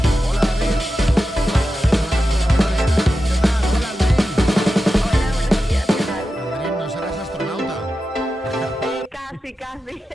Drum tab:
HH |o-oxo-o-o-o-o-o-|o-o-o-o-oxo-oxo-|o-oxo-o-o-o-o-oo|ooooo-o-oxo-o-oo|
SD |----o--o--o-o--o|----oo-----o---o|----o--o--o-o-oo|oooooo----o---oo|
BD |o----------o----|o--o------o-----|o----------o----|------o---------|

HH |----------------|----------------|
SD |----------------|----------------|
BD |----------------|----------------|